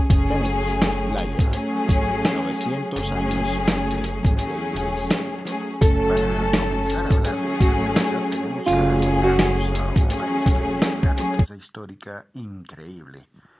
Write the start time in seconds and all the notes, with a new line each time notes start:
0.08 F#1 F#3 A3 C#4 G#4, kick, closed hi-hat
0.45 closed hi-hat
0.82 cross-stick, snare, closed hi-hat
1.18 closed hi-hat
1.39 G#1, kick, closed hi-hat
1.52 F#3 A3 C#4 G#4, closed hi-hat
1.89 G#1, kick, closed hi-hat
2.25 cross-stick, snare, closed hi-hat
2.61 closed hi-hat
2.95 F#1 F#3 A3 C#4 G#4, closed hi-hat
3.31 closed hi-hat
3.68 cross-stick, snare, closed hi-hat
3.91 closed hi-hat
4.04 closed hi-hat
4.25 G#1, kick, closed hi-hat
4.37 F#3 A3 C#4 G#4, closed hi-hat
4.74 E1, closed hi-hat
5.11 cross-stick, snare, closed hi-hat
5.44 F#3 A3 C#4 G#4, snare, closed hi-hat
5.80 F#1 F#3 A3 C#4 A4, kick, closed hi-hat
6.17 closed hi-hat
6.53 cross-stick, snare, closed hi-hat
6.90 closed hi-hat
7.10 G#1, kick, closed hi-hat
7.23 F#3 A3 C#4 G#4, closed hi-hat
7.61 G#1 F#4, kick, closed hi-hat
7.96 cross-stick, snare, closed hi-hat
8.32 closed hi-hat
8.66 F#1 F#3 A3 C#4 F4 G#4, closed hi-hat
9.02 closed hi-hat
9.23 F#4
9.39 cross-stick, snare, closed hi-hat
9.75 closed hi-hat
9.96 G#1, kick, closed hi-hat
10.08 F#3 A3 C#4 G#4, closed hi-hat
10.46 E1, kick, closed hi-hat
10.82 cross-stick, snare, closed hi-hat
11.03 kick
11.16 F#3 A3 C#4 G#4, closed hi-hat
11.39 kick